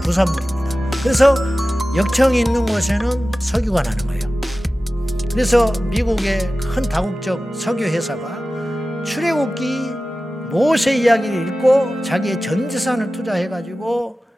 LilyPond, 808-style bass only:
\new Staff \with { instrumentName = "808-style bass" } { \clef bass \time 4/4 \key f \minor \tempo 4 = 137 c,2~ c,8 c,4.~ | c,4. c,8 g,16 c,16 c,4. | f,,2~ f,,8 f,,4.~ | f,,4. f,,2~ f,,8 |
r1 | r1 | r1 | r1 | }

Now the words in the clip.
부산물입니다. 그래서 역청이 있는 곳에는 석유가 나는 거예요. 그래서 미국의 큰 다국적 석유 회사가 출애굽기 모세 이야기를 읽고 자기의 전 재산을 투자해 가지고